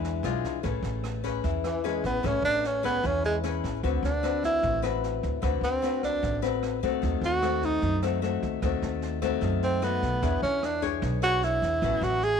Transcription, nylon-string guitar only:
Already playing: E3 G#3 D4
0.24 G#3 D4 F4
0.63 A3 C#4 G#4 B4
1.24 C#4 G#4 B4
1.44 E3
1.84 C#4 G#4 B4
2.23 A3 C#4 G#4 B4
2.83 C#4 G#4 B4
3.03 E3
3.44 C#4 G#4 B4
3.83 D3 C4 F#4 B4
4.23 C4 F#4 B4
4.62 A2
4.82 C4 F#4 B4
5.42 D3 C4 F#4 B4
5.82 C4 F#4 B4
6.23 A2
6.42 C4 F#4 B4
6.83 A3 C4 F#4
7.02 D#3
7.42 A3 C4 F#4
7.82 D#3
8.03 A3 C4 F#4
8.22 A3 C4 F#4
8.63 D#3 A3 C4 F#4
9.22 A3 C4 F#4
9.41 D#3
9.82 A3 F#4
10.23 E3 D4 G#4 C#5
10.82 D4 G#4 C#5
11.02 B2
11.22 D4 G#4 C#5
11.83 A2 F#3 B3 C#4

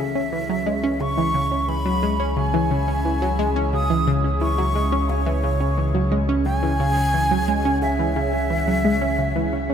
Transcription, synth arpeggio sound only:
0.00 C#3
0.15 C#4
0.32 E3
0.49 F#3
0.66 G#3
0.83 C#4
1.01 C#3
1.18 E3
1.34 C#3
1.52 C#4
1.69 E3
1.86 F#3
2.03 G#3
2.20 C#4
2.37 C#3
2.54 E3
2.71 C#3
2.88 C#4
3.05 E3
3.22 F#3
3.39 G#3
3.56 C#4
3.73 C#3
3.90 E3
4.07 C#3
4.24 C#4
4.41 E3
4.58 F#3
4.75 G#3
4.92 C#4
5.09 C#3
5.26 E3
5.44 C#3
5.61 C#4
5.78 E3
5.95 F#3
6.12 G#3
6.29 C#4
6.46 C#3
6.63 E3
6.80 C#3
6.97 C#4
7.14 E3
7.31 F#3
7.48 G#3
7.65 C#4
7.82 C#3
7.99 E3
8.16 C#3
8.33 C#4
8.50 E3
8.67 F#3
8.84 G#3
9.02 C#4
9.19 C#3
9.36 E3
9.53 C#3
9.70 C#3

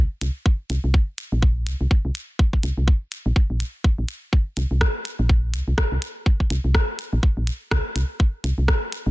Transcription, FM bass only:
0.21 C2
0.70 C2
0.84 C2
1.32 A#1
1.67 C2
1.81 C2
2.05 C2
2.63 C2
2.77 C2
3.26 A#1
3.50 A#1
3.98 A#1
4.57 C2
4.71 C2
5.19 A#1
5.54 C2
5.68 C2
5.92 C2
6.50 C2
6.64 C2
7.13 A#1
7.37 A#1
7.71 C2
7.96 C2
8.44 C2
8.58 C2
9.06 A#1

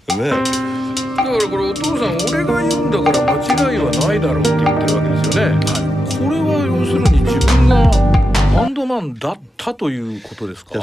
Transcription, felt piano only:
0.31 C4
2.48 A#3
3.14 D4
4.45 A#3
4.64 D4
4.76 D#4
7.27 A#3
7.92 D4

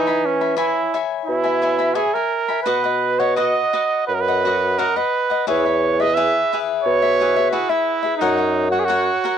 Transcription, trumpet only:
Already playing: D#4
0.26 C#4
0.58 E4
1.26 E4
1.95 G#4
2.14 A#4
2.63 B4
3.19 C#5
3.37 D#5
4.08 B4
4.15 A#4
4.21 B4
4.78 A#4
4.97 B4
5.48 C#5
6.01 D#5
6.14 E5
6.83 C#5
7.51 F#4
7.70 E4
8.18 D#4
8.71 F#4
8.80 G#4
8.85 F#4

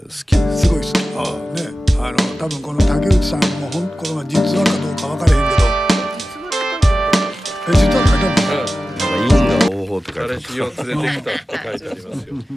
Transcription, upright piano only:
0.32 D3 G3 A3 D4
2.78 G2 D#3 G3 A#3 D4
4.34 G2 D#3 G3 A#3 D4
7.73 G2 D#3 G3 A#3 D4
9.29 G2 D#3 G3 A#3 D4

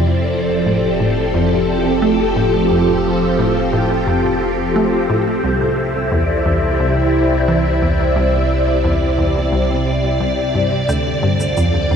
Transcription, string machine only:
Already playing: F3 C4 E4 D5
0.17 A4
0.70 G4
5.44 C3
5.70 E4
6.13 D5
10.89 D3
11.40 F4

